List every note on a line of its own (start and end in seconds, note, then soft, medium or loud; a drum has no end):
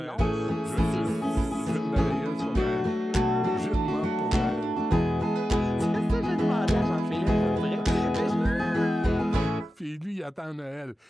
0.18 0.48 A2 medium
0.18 0.47 E3 medium
0.18 2.55 A3 medium
0.18 0.48 A3 medium
0.18 0.49 C#4 medium
0.18 0.49 G#4 medium
0.18 kick medium
0.48 0.76 E3 soft
0.48 0.77 A3 medium
0.48 0.77 C#4 medium
0.48 0.78 G#4 medium
0.48 1.06 C#5 soft
0.77 1.07 A2 medium
0.77 1.06 E3 medium
0.77 1.07 A3 medium
0.77 1.08 C#4 medium
0.77 1.36 E4 medium
0.77 1.08 G#4 medium
0.77 kick medium
1.07 1.22 E3 medium
1.07 1.23 A3 medium
1.07 1.22 C#4 medium
1.07 1.21 G#4 medium
1.07 1.95 C#5 soft
1.22 1.53 A3 soft
1.22 1.52 C#4 medium
1.22 1.50 G#4 medium
1.37 2.24 E4 medium
1.37 kick medium
1.52 1.66 A3 soft
1.52 1.67 C#4 soft
1.52 1.67 G#4 medium
1.66 1.96 E3 medium
1.66 1.96 A3 medium
1.66 1.97 C#4 medium
1.66 1.97 G#4 medium
1.66 2.61 G#5 medium
1.96 2.11 A2 medium
1.96 2.11 E3 medium
1.96 2.12 A3 medium
1.96 2.11 C#4 medium
1.96 2.09 G#4 medium
1.96 2.61 C#5 soft
1.96 kick loud
2.11 2.41 A3 soft
2.11 2.40 C#4 soft
2.11 2.38 G#4 medium
2.26 2.61 E4 medium
2.39 2.55 A3 soft
2.39 2.56 C#4 soft
2.39 2.55 G#4 medium
2.55 2.85 B2 medium
2.55 2.83 F#3 medium
2.55 4.91 A3 medium
2.55 2.84 A3 medium
2.55 2.85 D4 medium
2.55 2.86 F#4 medium
2.55 kick loud
2.84 3.13 F#3 medium
2.84 3.14 A3 medium
2.84 3.14 D4 medium
2.84 3.15 F#4 medium
2.84 3.43 A4 soft
3.14 3.44 B2 medium
3.14 3.42 F#3 medium
3.14 3.43 A3 medium
3.14 3.73 D4 medium
3.14 3.44 D4 medium
3.14 3.45 F#4 medium
3.14 kick medium
3.14 clap loud
3.43 3.58 F#3 medium
3.43 3.59 A3 medium
3.43 3.58 D4 medium
3.43 3.57 F#4 medium
3.43 4.32 A4 medium
3.58 3.89 A3 soft
3.58 3.88 D4 medium
3.58 3.87 F#4 soft
3.73 4.61 D4 medium
3.73 kick loud
3.88 4.03 A3 soft
3.88 4.04 D4 soft
3.88 4.03 F#4 medium
4.03 4.31 F#3 soft
4.03 4.32 A3 medium
4.03 4.32 D4 medium
4.03 4.33 F#4 medium
4.03 4.98 F#5 medium
4.32 4.47 B2 medium
4.32 4.47 F#3 medium
4.32 4.48 A3 medium
4.32 4.47 D4 medium
4.32 4.46 F#4 medium
4.32 4.98 A4 medium
4.32 kick loud
4.32 clap loud
4.47 4.78 A3 soft
4.47 4.77 D4 medium
4.47 4.75 F#4 soft
4.62 4.98 D4 medium
4.76 4.92 A3 soft
4.76 4.92 D4 soft
4.76 4.91 F#4 medium
4.91 5.21 E2 medium
4.91 5.21 B2 medium
4.91 5.19 E3 medium
4.91 7.26 G#3 medium
4.91 5.20 G#3 medium
4.91 5.21 B3 medium
4.91 5.21 G#4 medium
4.91 kick medium
5.20 5.49 E3 medium
5.20 5.49 G#3 medium
5.20 5.50 B3 medium
5.20 5.50 G#4 medium
5.20 5.36 A4 soft
5.36 5.79 B4 soft
5.50 5.80 E2 medium
5.50 5.80 B2 medium
5.50 5.78 E3 medium
5.50 5.79 G#3 medium
5.50 5.80 B3 medium
5.50 6.09 E4 medium
5.50 5.81 G#4 medium
5.50 kick loud
5.50 clap loud
5.79 5.94 E3 medium
5.79 5.95 G#3 medium
5.79 5.94 B3 medium
5.79 5.93 G#4 medium
5.79 6.67 B4 soft
5.94 6.25 E3 soft
5.94 6.24 G#3 soft
5.94 6.23 B3 soft
5.94 6.22 G#4 medium
6.10 6.98 E4 medium
6.10 kick loud
6.23 6.37 E3 soft
6.23 6.38 G#3 soft
6.23 6.39 B3 soft
6.23 6.39 G#4 medium
6.38 6.67 E3 medium
6.38 6.67 G#3 medium
6.38 6.68 B3 medium
6.38 6.68 G#4 medium
6.38 8.74 E5 medium
6.67 6.83 E2 medium
6.67 6.83 B2 medium
6.67 6.83 E3 medium
6.67 6.82 G#3 medium
6.67 6.81 B3 medium
6.67 6.81 G#4 medium
6.67 7.55 B4 soft
6.67 kick loud
6.67 clap loud
6.82 7.13 E3 soft
6.82 7.13 G#3 soft
6.82 7.12 B3 medium
6.82 7.10 G#4 medium
6.98 7.86 E4 medium
7.12 7.27 E3 soft
7.12 7.27 G#3 medium
7.12 7.27 B3 medium
7.12 7.27 G#4 soft
7.26 7.57 E2 medium
7.26 7.57 B2 medium
7.26 7.54 E3 medium
7.26 9.32 G#3 medium
7.26 7.55 G#3 medium
7.26 7.56 B3 medium
7.26 7.57 G#4 medium
7.26 kick loud
7.56 7.85 E3 medium
7.56 7.86 G#3 medium
7.56 7.86 B3 medium
7.56 7.86 G#4 medium
7.56 8.14 B4 medium
7.86 8.16 E2 medium
7.86 8.16 B2 medium
7.86 8.14 E3 medium
7.86 8.15 G#3 medium
7.86 8.16 B3 medium
7.86 8.45 E4 medium
7.86 8.17 G#4 medium
7.86 kick loud
7.86 clap loud
8.15 8.30 E3 soft
8.15 8.30 G#3 medium
8.15 8.30 B3 medium
8.15 8.29 G#4 medium
8.15 9.03 B4 soft
8.15 clap medium
8.30 8.61 E3 soft
8.30 8.61 G#3 soft
8.30 8.60 B3 soft
8.30 8.58 G#4 medium
8.45 9.33 E4 medium
8.45 kick loud
8.59 8.73 E3 soft
8.59 8.74 G#3 soft
8.59 8.75 B3 soft
8.59 8.75 G#4 medium
8.74 9.03 E3 medium
8.74 9.04 G#3 medium
8.74 9.04 B3 medium
8.74 9.04 G#4 medium
8.74 9.35 E5 medium
9.04 9.19 E2 medium
9.04 9.19 B2 medium
9.04 9.19 E3 medium
9.04 9.19 G#3 medium
9.04 9.19 B3 medium
9.04 9.18 G#4 medium
9.04 9.34 B4 soft
9.04 kick loud
9.19 9.33 E3 soft
9.19 9.34 G#3 soft
9.19 9.34 B3 medium
9.19 9.34 G#4 soft
9.33 9.57 A2 medium
9.33 9.58 E3 medium
9.33 9.57 G#3 medium
9.33 9.58 A3 medium
9.33 9.58 C#4 medium
9.33 9.57 E4 medium
9.33 9.58 G#4 medium
9.33 9.58 C#5 medium
9.33 9.58 E5 medium
9.33 kick medium
9.33 crash medium